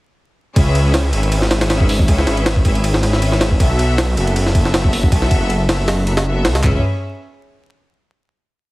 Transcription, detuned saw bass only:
0.56 C#2
1.13 G#1
2.08 C#2
2.27 G#1
2.65 G#1
3.60 B1
4.17 F#1
5.12 B1
5.31 F#1
5.69 F#1
6.45 C#2
6.64 C#2

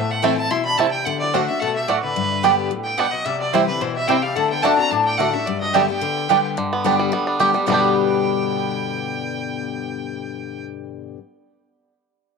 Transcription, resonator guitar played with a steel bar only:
0.10 A3
0.24 C4
0.51 E4
0.66 D4
0.78 C4
0.93 B3
1.07 A3
1.21 F#3
1.34 F#3
1.49 G3
1.61 A3
1.76 G3
1.89 F#3
2.03 D3
2.86 B3
2.98 B3
3.13 F#3
3.26 G3
3.40 F#3
3.54 E3
3.67 D3
3.81 E3
3.95 G3
4.08 C4
4.23 G3
4.36 A3
4.51 B3
4.64 D4
4.79 C4
4.91 D4
5.05 B3
5.20 A3
5.34 G3
5.47 G3
5.61 F#3
5.75 G3
5.89 B3
7.66 B3

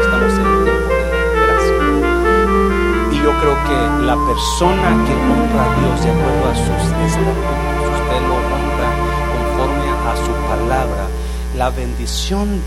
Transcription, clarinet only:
0.20 A4
0.43 G4
0.66 A#4
0.89 C5
1.11 A#4
1.34 A4
1.57 G4
1.79 D4
2.01 F4
2.24 A4
2.46 G4
2.69 F4
2.92 E4
3.16 E4
3.64 D4

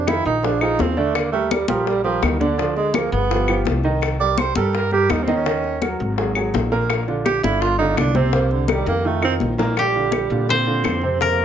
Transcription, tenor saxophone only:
0.08 E4
0.26 D#4
0.45 D4
0.62 D#4
0.81 C4
0.98 A3
1.15 A#3
1.32 A3
1.51 G3
1.68 F3
1.87 G3
2.04 F3
2.24 D#3
2.39 D3
2.59 F3
2.76 G#3
2.94 A#3
3.12 B3
4.20 D5
4.38 C5
4.56 A4
4.75 A#4
4.93 G4
5.11 D#4
5.23 C4
5.35 C#4
7.26 G4
7.43 E4
7.62 F4
7.78 D#4
7.98 D4
8.16 C4
8.34 A#3
8.52 D3
8.70 G3
8.87 A#3
9.06 A3
9.24 C4
9.78 G3
10.50 C4
11.21 A#3

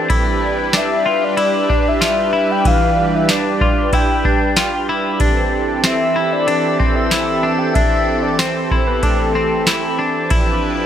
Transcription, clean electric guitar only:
0.10 E4
0.74 D4
1.06 F4
1.37 E4
1.70 D4
2.01 F4
2.33 E4
2.65 E3
3.29 D4
3.61 F4
3.93 E4
4.25 D4
4.57 F4
4.89 E4
5.20 D4
5.85 C4
6.16 E4
6.48 D4
6.80 C4
7.11 E4
7.43 D4
7.76 D4
8.39 C4
8.72 E4
9.03 D4
9.35 C4
9.67 E4
9.99 D4
10.31 E4

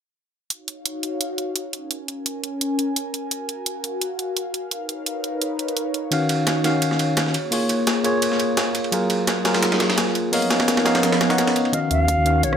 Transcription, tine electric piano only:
6.11 D#3 C#4 F#4 F5
6.63 D#3 C#4 F#4 F5
7.51 A#3 F4 G#4 C#5
8.04 A#3 F4 G#4 C#5
8.92 F#3 F4 G#4 A#4
9.44 F#3 F4 G#4 A#4
10.32 B3 A#4 C#5 D#5 F5
10.84 B3 A#4 C#5 D#5 F5
11.29 B3 A#4 C#5 D#5 F#5
11.72 D#3 C#4 F#4 F5
12.25 D#3 C#4 F#4 F5

